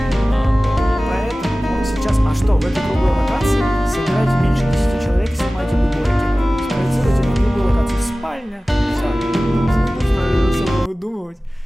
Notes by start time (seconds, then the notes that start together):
Already playing: E1 G#3 C4
0.11 G#1 G3 A#3, snare, hi-hat pedal, ride, low conga, shaker
0.30 G#3 C4, shaker
0.43 G#1, kick, low conga, shaker
0.64 snare, ride, shaker
0.76 A1 G3 C4 D#4 F4 A4, kick, ride, shaker
0.97 A#3 D#4, shaker
1.10 shaker
1.24 A#3 D#4
1.30 C4 E4, muted upright bass stroke, ride, shaker
1.43 G1 A3 D#4, snare, hi-hat pedal, ride, shaker
1.62 A#3 D#4, high conga, shaker
1.75 F#3 C4 D4 G#4, low conga, shaker
1.96 G#3 C4, ride, shaker
2.08 G#1, kick, ride, shaker
2.29 snare, shaker
2.41 F#3 C4 D4 G#4, kick, shaker
2.60 ride, high conga, shaker
2.74 F#1 G#3 D4, snare, hi-hat pedal, ride, low conga, shaker
2.93 C4 D#4, kick, shaker
3.06 kick, low conga, shaker
3.28 snare, ride, shaker
3.40 G1 F3 A#3 D4 G4, kick, ride, shaker
3.60 D4 F4, shaker
3.74 shaker
3.93 E4 G4, muted upright bass stroke, ride, shaker
4.05 F1 D4 F4, snare, hi-hat pedal, ride, shaker
4.25 D4 F4, high conga, shaker
4.39 F3 A#3 D4 G4, kick, low conga, shaker
4.58 A#3 D4, ride, shaker
4.73 D2, kick, ride, shaker
4.92 snare, shaker
5.05 kick, shaker
5.24 ride, high conga, shaker
5.37 A1 G3 C4, snare, hi-hat pedal, ride, low conga, shaker
5.57 A#3 D4, shaker
5.70 F#1, kick, low conga, shaker
5.92 snare, ride, shaker
6.03 G1 D4 F4, kick, ride, shaker
6.24 shaker
6.33 D4 F4
6.37 C4 E4, shaker
6.57 muted upright bass stroke, snare, ride, shaker
6.69 F1 A#3 D4, snare, hi-hat pedal, ride, shaker
6.91 high conga, shaker
7.02 F3 A3 A#3 C4 D4 G4, kick, low conga, shaker
7.22 G3 A#3, ride, shaker
7.36 G1, kick, ride, shaker
7.57 snare, shaker
7.69 kick, snare, shaker
7.88 ride, high conga, shaker
8.68 G1 A#2 D4, kick, crash, ride, shaker
8.89 shaker
8.96 D3 F4
9.01 A#2 E4, shaker
9.21 muted upright bass stroke, snare, ride, shaker
9.32 F1 F3 A#3 D4 G4, snare, hi-hat pedal, ride, shaker
9.54 shaker
9.67 D3 F4, kick, low conga, shaker
9.86 ride, shaker
9.95 D3 F#4
10.00 E1 E3 G4, kick, ride, shaker
10.20 shaker
10.31 D3 G3 C4 E4, kick, snare, shaker
10.39 G#3
10.52 ride, high conga, shaker
10.66 G1 G#2 C4, snare, hi-hat pedal, ride, low conga, shaker